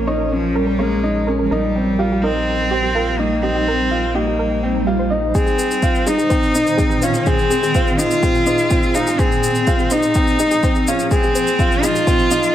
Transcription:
Already playing: A#1 F3 C#4 A#4 C#5
0.07 D#4 C#5
0.32 F3 C#4
0.55 G3 A#4
0.67 A#4
0.79 G#3 A#3 C#5
1.03 D#4
1.27 C#4 A#4
1.39 A#4
1.44 G#3
1.49 A#1 G3 D#4 A#4
1.75 C4
1.98 D#4 F4 G4
2.12 G4
2.22 C4 D#4 A#4
2.71 C4 G4
2.83 G4 C5
2.95 F4 A#4
3.18 A#3 D#4
3.41 C4 D#4 G4
3.55 G4
3.67 C4 A#4
3.91 F4
4.14 A#3 D#4 G4
4.27 G4
4.39 A#4
4.63 C4
4.87 F4 G4
4.99 C5
5.10 D#4 D#5
5.34 A#2 C4 G#4, kick, shaker
5.39 D#3
5.46 G#4, shaker
5.58 C5, shaker
5.65 C4
5.71 shaker
5.83 F4, kick, shaker
5.87 G#4
5.95 shaker
6.06 D#4 G#4, shaker
6.18 G#4, shaker
6.30 C4 C5, kick, shaker
6.43 shaker
6.55 D#4, shaker
6.67 shaker
6.77 C4 G#4, kick, shaker
6.90 G#4, shaker
7.02 C#4 F4 C5, shaker
7.14 shaker
7.26 C4 G#4, kick, shaker
7.39 shaker
7.50 G#4, shaker
7.63 G#4, shaker
7.75 F4 C5, kick, shaker
7.87 shaker
7.98 D#4 F4, shaker
8.11 shaker
8.23 C4 G#4, kick, shaker
8.35 G#4, shaker
8.46 D#4 C5, shaker
8.58 shaker
8.70 C4, kick, shaker
8.83 shaker
8.95 D#4 F4 G#4, shaker
9.07 G#4, shaker
9.19 C4 G#4 C5, kick, shaker
9.32 shaker
9.43 shaker
9.52 F3, shaker
9.67 F4 G#4, kick, shaker
9.79 G#4, shaker
9.90 D#4 C5, shaker
10.03 shaker
10.15 C4, kick, shaker
10.27 shaker
10.39 D#4 G#4, shaker
10.51 G#4, shaker
10.63 C4 C5, kick, shaker
10.75 shaker
10.87 C#4 F4, shaker
10.99 shaker
11.11 C4 G#4, kick, shaker
11.23 G#4, shaker
11.35 C5, shaker
11.47 shaker
11.59 F4, kick, shaker
11.72 shaker
11.83 D#4 F4 G#4, shaker
11.95 G#4, shaker
12.07 C4 C5, kick, shaker
12.19 shaker
12.31 D#4 F5, shaker
12.43 shaker

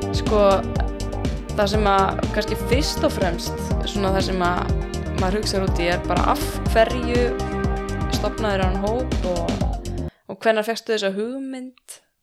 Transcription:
Already playing: G3 A#3 D4 G4 D5
0.02 G2, closed hi-hat
0.14 G1, kick, closed hi-hat
0.26 F1, kick, snare, closed hi-hat
0.39 closed hi-hat
0.51 F1, closed hi-hat
0.63 F1, closed hi-hat
0.76 G1, kick, closed hi-hat
0.88 closed hi-hat
1.00 G1, closed hi-hat
1.12 G1, closed hi-hat
1.25 D2, kick, snare, closed hi-hat
1.37 closed hi-hat
1.49 D2, closed hi-hat
1.61 D2, closed hi-hat
1.74 D#2 G3 D#4 G4, kick, closed hi-hat
1.86 G5, closed hi-hat
1.98 D#2 G3, closed hi-hat
2.11 A#1 D#4, closed hi-hat
2.23 A#1 A4, kick, snare, closed hi-hat
2.35 A#3, closed hi-hat
2.48 A#1 D#4 A#4, closed hi-hat
2.60 A#1 G3, closed hi-hat
2.72 D#2 G3, kick, closed hi-hat
2.85 G5, closed hi-hat
2.97 D#2 G3, closed hi-hat
3.09 D#2 D#4, closed hi-hat
3.22 D#2 D#4, kick, snare, closed hi-hat
3.34 A#3, closed hi-hat
3.46 D#2 D#4 A#4, closed hi-hat
3.58 D#2 G3, closed hi-hat
3.71 D#2 G3 F4 G4, kick, closed hi-hat
3.83 G5, closed hi-hat
3.95 A#1 G3 F4, closed hi-hat
4.08 D#2 D#4, kick, closed hi-hat
4.20 A#1 D#4, kick, snare, closed hi-hat
4.32 A#3, closed hi-hat
4.44 A#1 D#4, closed hi-hat
4.57 A#1 G3, closed hi-hat
4.69 D#2 G3, kick, closed hi-hat
4.81 G5, closed hi-hat
4.94 D#2 G3, closed hi-hat
5.06 D#2 D#4, closed hi-hat
5.18 A#1 D#4, kick, snare, closed hi-hat
5.31 A#3, closed hi-hat
5.43 A#1 D#4, closed hi-hat
5.55 A#1 G3, closed hi-hat
5.67 C2 G3 C4 D#4, kick, closed hi-hat
5.80 G5, closed hi-hat
5.92 C2 G3, closed hi-hat
6.04 A#1 D#4, closed hi-hat
6.16 G1 D4 D#4, kick, snare, closed hi-hat
6.29 C4, closed hi-hat
6.41 G1 D#4 G4, closed hi-hat
6.53 G1 G3, closed hi-hat
6.66 C2 G3 F4, kick, closed hi-hat
6.78 G5, closed hi-hat
6.90 C2 G3, closed hi-hat
7.02 C2 D#4, closed hi-hat
7.15 C2 D#4 G4, kick, snare, closed hi-hat
7.27 C4, closed hi-hat
7.39 C2 D#4 G4, closed hi-hat
7.52 C2 G3, closed hi-hat
7.64 C2 G3, kick, closed hi-hat
7.76 G5, closed hi-hat
7.89 G1 G3, closed hi-hat
8.01 C2 D#4, kick, closed hi-hat
8.13 A#1 D#4, kick, snare, closed hi-hat
8.26 C4, closed hi-hat
8.38 A#1 D#4, closed hi-hat
8.50 A#1 G3, closed hi-hat
8.62 C2 G3, kick, closed hi-hat
8.75 G5, closed hi-hat
8.87 C2 G3, closed hi-hat
8.99 C2 D#4, closed hi-hat
9.12 G1 D#4, kick, snare, closed hi-hat
9.24 C4, snare, closed hi-hat
9.36 G1 D#4, closed hi-hat
9.48 G1 G3, snare, closed hi-hat
9.61 F1 F3 A3 C4 F4 A4 F5, kick, closed hi-hat, riser
9.73 F5, closed hi-hat
9.85 F1 F3, closed hi-hat
9.98 D#2 C4, closed hi-hat

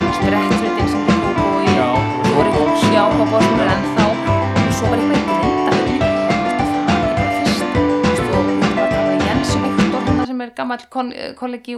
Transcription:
Already playing: G2 D3 E3
0.06 B3 F4 B4 D5 G5, kick, ride
0.20 G1 G2 D3 G3 G4 B4 D5 G5, kick, ride
0.35 F4 B4 D5 E5, muted upright bass stroke, ride
0.50 D2 G2 E3 G3 B3 F4 B4 D5 G5, snare, ride
0.64 B3 F4 B4 D5 G5, muted upright bass stroke, ride
0.78 F2 G2 D3 G4 B4 D5 G5, kick, ride
0.93 F4 B4 D5 G5, muted upright bass stroke, ride
1.07 E2 G2 E3 G3 B3 F4 B4 D5 G5, snare, ride
1.23 B3 F4 B4 D5 E5, kick, ride
1.36 D2 D3 A3 E4 A4 D5 F#5, kick, ride
1.51 A4 D5 E5, muted upright bass stroke, ride
1.65 F#2 D3 A3 B3 C4 F#4 A4 D5 A5, snare, ride
1.80 C4 F#4 A4 D5 A5, muted upright bass stroke, snare, ride
1.93 A2 D3 A3 A4 D5 F#5, kick, ride
2.10 A4 D5 F#5, ride
2.24 B2 D3 A3 B3 C4 F#4 A4 D5 F#5, snare, ride
2.38 C4 E4 F#4 A4 D5 E5, muted upright bass stroke, kick, ride
2.52 D2 D3 A3 F#4 A4 D5 F#5, kick, ride
2.66 E4 A4 D5 A5, muted upright bass stroke, ride
2.81 A2 D3 A3 B3 C4 E4 F#4 A4 D5 E5, snare, ride
2.96 C4 F#4 A4 D5 F#5, muted upright bass stroke, ride
3.10 A2 C3 D3 A3 D4 A4 D5 F#5, kick, ride
3.25 C4 A4 D5 F#5, muted upright bass stroke, ride
3.39 B2 D3 A3 B3 C4 E4 F#4 A4 D5 F#5, snare, ride
3.54 C4 D4 F#4 A4 D5 F#5, kick, ride
3.68 C2 C3 G3 C4 C5 E5 G5, kick, ride
3.83 D4 C5 E5 G5, muted upright bass stroke, ride
3.97 E2 C3 E3 A3 A#3 C4 E4 C5 G5, snare, ride
4.12 C4 E4 C5 E5 A#5, snare, ride
4.26 G2 C3 G3 E4 C5 E5 A5, kick, ride
4.41 C4 C5 E5 G5, muted upright bass stroke, ride
4.56 A2 C3 E3 A3 A#3 C4 E4 C5 E5 G5, snare, ride
4.70 C4 E4 C5 E5 G5, muted upright bass stroke, kick, ride
4.84 G1 G2 D3 G3 B3 B4 D5 G5, kick, ride
4.98 D4 B4 D5 G5, ride
5.13 D2 G2 E3 G3 B3 D4 F4 B4 D5 G5, snare, ride
5.27 E4 B4 D5 A5, muted upright bass stroke, ride
5.42 D2 D3 A3 F#4 A4 D5 F#5, kick, ride
5.57 A4 D5 F#5, muted upright bass stroke, ride
5.71 B2 D3 A3 B3 C4 F#4 A4 D5 F#5, snare, ride
5.86 C4 F#4 A4 D5 F#5, muted upright bass stroke, kick, ride
6.00 G1 G2 D3 G3 B4 D5 E5 G5, kick, crash
6.14 B4 D5 G5, muted upright bass stroke, ride
6.29 B1 G2 E3 G3 B3 F4 B4 D5 F5 G5, snare, ride
6.43 B3 F4 B4 D5 A5, snare, ride
6.58 D2 G2 D3 B4 D5 G5 A5, kick, ride
6.73 B4 D5 G5, muted upright bass stroke, ride
6.87 E2 E3 G3 B3 F4 B4 D5 F5 G5, snare, ride
7.02 B3 F4 B4 D5 E5 G5, kick, ride
7.16 G1 G2 D3 G3 B4 D5 F5 G5, kick, ride
7.31 B4 D5 A5, ride
7.45 D2 G2 E3 G3 B3 F4 B4 D5 G5, snare, ride
7.59 B3 F4 B4 D5 A5, muted upright bass stroke, ride
7.74 F2 G2 D3 B4 D5 E5, kick, ride
7.88 B4 D5 G5, muted upright bass stroke, ride
8.03 E2 G2 E3 G3 B3 F4 B4 D5 G5, snare, ride
8.15 F4 A4 B4 D5 A5, kick, ride
8.19 B3
8.32 G1 G2 D3 G3 B4 D5 G5, kick, ride
8.47 B4 D5 G5, ride
8.61 B1 G2 E3 G3 B3 F4 B4 D5 G5, snare, ride
8.76 B3 F4 B4 D5 E5 G5, muted upright bass stroke, snare, ride
8.90 D2 G2 D3 B4 D5 G5, kick, ride
9.05 B4 D5 G5, muted upright bass stroke, ride
9.19 E2 G2 E3 G3 B3 F4 B4 D5 G5, snare, ride
9.33 B3 F4 B4 D5 G5, kick, ride
9.48 G1 G2 D3 G3 B4 D5 A5, kick, ride
9.62 B4 D5 G5, ride
9.77 D2 G2 E3 G3 B3 F4 B4 D5 G5, snare, ride
9.92 B4 D5 A5, muted upright bass stroke, ride
10.06 F2 G2 D3 B4 D5 G5, kick, ride
10.21 B4 D5 G5, ride

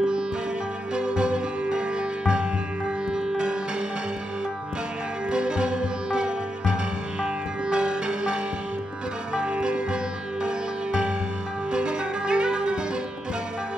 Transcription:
Already playing: G2 D3
0.00 G3, tabla te
0.06 G4
0.18 tabla te
0.32 A3 G4, tabla ke
0.47 tabla te
0.60 G2 G4, tabla na
0.88 B3 G4, tabla te
1.16 B3 G4, tabla na, tabla ge
1.20 D3
1.43 G4, tabla te
1.71 A3 G4, tabla na
1.81 G3
1.99 tabla na
2.26 D3 G3, tabla na, tabla ge
2.53 G4, tabla ge
2.80 G4, tabla na
2.84 G3
3.08 tabla ke
3.13 G4
3.21 tabla te
3.35 tabla na
3.39 F#3
3.44 G3
3.62 tabla na
3.68 G3
3.90 tabla na
3.95 G3
4.04 G2
4.17 G4, tabla ke
4.45 tabla na
4.62 D3
4.73 A3, tabla ke
5.00 G4, tabla na
5.21 G3
5.29 B3, tabla ke
5.42 tabla te
5.50 D4
5.56 B3, tabla na, tabla ge
5.80 G3, tabla ge
5.85 G4
6.11 A3, tabla na
6.37 G2, tabla na
6.65 G3, tabla na, tabla ge
6.72 A3
6.79 G3
6.92 tabla ge
6.96 D3
7.19 tabla na
7.46 G4, tabla ke
7.54 G3
7.59 tabla te
7.72 F#3, tabla na
7.99 G3, tabla na
8.11 G3
8.26 G3, tabla na
8.53 G4, tabla ke
8.71 G2
8.78 tabla te
8.93 tabla te
9.01 B3
9.07 tabla ke
9.11 A3
9.21 tabla te
9.27 D3
9.33 G4, tabla na
9.60 B3, tabla ke
9.74 tabla te
9.86 G3 B3, tabla na, tabla ge
10.13 G4, tabla te
10.40 G3 A3, tabla na
10.66 G4, tabla na
10.93 G3, tabla na, tabla ge
11.00 G2
11.20 tabla ge
11.46 G4, tabla na
11.57 D3
11.71 B3, tabla ke
11.85 D4, tabla te
11.98 F#4, tabla na
12.13 G3 G4
12.25 A4, tabla na
12.39 B4
12.52 G4, tabla te
12.64 F#4, tabla te
12.69 G3
12.78 D4, tabla ke
12.90 B3, tabla te
13.04 tabla te
13.17 tabla te
13.25 G2 B3
13.30 A3, tabla ke
13.44 tabla te
13.58 G4, tabla na

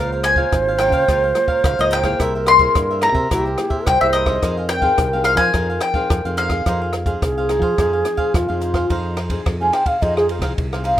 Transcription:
Already playing: C#2 C#3 G#3 A#3 F4 A#4 B4 F5
0.00 C#5 F5
0.10 A#4 C5 C#5 F5
0.23 G#5, muted cavaquinho stroke, cross-stick, closed hi-hat
0.36 G#3 A#3 F4 A#4 C#5 F5, kick
0.52 G#1 G#2, kick, cross-stick, closed hi-hat
0.68 A#4 C#5 F5
0.79 G#3 A#3 F4 A#4 C#5 F5 G5, cross-stick, closed hi-hat
0.89 C#3 F5, kick, closed hi-hat
0.94 A#4 C#5
1.08 C#2 C#3 G#3 A#3 F4 A#4 C#5 F5, kick, cross-stick, closed hi-hat
1.23 A#4 C#5 F5
1.35 G#3 A#3 F4, muted cavaquinho stroke, cross-stick, closed hi-hat
1.48 A#4 C#5 F5, kick
1.64 C#2 G#2 F5, kick, cross-stick, closed hi-hat
1.79 C#2 G#3 A#3 F4 A#4 C#5 D#5 F5, closed hi-hat
1.91 F4 A#4 C#5 F5 G5, closed hi-hat
2.03 A#3 E4 G#4 A#4 C#5 F5, kick, cross-stick, closed hi-hat
2.19 C2 C3 E4 A#4 C5 E5, kick, cross-stick, closed hi-hat
2.35 A#4 C5 E5
2.46 C6, cross-stick, closed hi-hat
2.59 A#3 E4 G#4 A#4 C5 E5, kick, closed hi-hat
2.75 G2, kick, cross-stick, closed hi-hat
2.91 A#4 C5 E5
3.01 A#3 E4 G#4 A#4 C5 E5 A#5, cross-stick, closed hi-hat
3.12 C3 A#4 C5 E5, kick
3.31 C2 C3 A#3 E4 G4 G#4 A#4 C5 E5, kick, cross-stick, closed hi-hat
3.45 A#4 C5 E5
3.58 A#3 E4 G#4, muted cavaquinho stroke, cross-stick, closed hi-hat
3.70 A#4 C5 E5, kick
3.86 C2 G2 C5 G5, kick, cross-stick, closed hi-hat
4.01 C2 A#3 E4 G#4 A#4 C5 E5
4.13 E4 A#4 C5 D#5 E5, closed hi-hat
4.26 C4 D#4 G#4 A#4 C5 E5, kick, cross-stick
4.36 C5
4.42 F2 F3 D#4 G#4 A#4 C5 F5, kick, cross-stick, closed hi-hat
4.57 G#4 C5 F5
4.69 G5, cross-stick, closed hi-hat
4.82 C4 D#4 G#4 C5 F5, kick
4.98 C2 C3, kick, cross-stick, closed hi-hat
5.13 C4 D#4 G#4 C5 F5
5.24 D#4 G#4 C5 F5, cross-stick, closed hi-hat
5.35 F3 C5 F5 G#5, kick, closed hi-hat
5.40 G#4
5.54 F2 F3 C4 D#4 G#4 C5 F5, kick, cross-stick, closed hi-hat
5.70 G#4 C5 F5
5.81 G5, cross-stick, closed hi-hat
5.94 C4 D#4 G#4 C5 F5, kick
6.10 F2 C3, kick, cross-stick, closed hi-hat
6.25 F2 C4 D#4 G#4 C5 F5, closed hi-hat
6.37 D#4 G#4 C5 F5, closed hi-hat
6.49 C4 D#4 G#4 C5 F5, kick, cross-stick, closed hi-hat
6.66 F2 F3 C4 D#4 G#4 C5 F5, kick, cross-stick, closed hi-hat
6.81 G#4 C5 F5
6.93 muted cavaquinho stroke, cross-stick, closed hi-hat
7.06 C4 D#4 G#4 C5 F5, kick, closed hi-hat
7.22 C2 C3 G#4, kick, cross-stick, closed hi-hat
7.38 G#4 C5 F5
7.49 C4 D#4 G#4 C5 F5, cross-stick, closed hi-hat
7.59 F3 G#4 C5 F5, kick
7.78 F2 F3 C4 D#4 G#4 C5 F5, kick, cross-stick, closed hi-hat
7.93 G#4 C5 F5
8.05 C4 D#4 G#4, muted cavaquinho stroke, cross-stick, closed hi-hat
8.17 G#4 C5 F5, kick
8.34 F2 C3 F4, kick, cross-stick, closed hi-hat
8.48 F2 C4 D#4 G#4 C5 F5
8.61 D#4 G#4 C5 F5, closed hi-hat
8.74 G#4 C5 F5, kick, cross-stick
8.90 F2 F3 C4 D#4 G#4 C5 F5, kick, ride
9.17 D#4 G#4 C5 F5, cross-stick, ride
9.30 C4 D#4 G#4 C5 F5, kick, ride
9.46 F2 C3, kick, cross-stick, ride
9.61 C4 D#4 G#4 C5 F5 G#5
9.73 D#4 G#4 C5 F5 G5, cross-stick, ride
9.85 C4 D#4 G#4 C5 F5, kick, ride
10.02 F2 F3 C4 D#4 G#4 C5 D#5 F5, kick, ride
10.17 G#4, cross-stick
10.29 D#4 G#4 C5 F5, ride
10.39 C2 C4 D#4 G#4 C5 F5, kick, cross-stick, ride
10.58 C2 C3, kick, ride
10.73 C4 D#4 G#4 C5 F5, cross-stick
10.84 D#4 G#4 C5 F5, ride
10.95 A#1

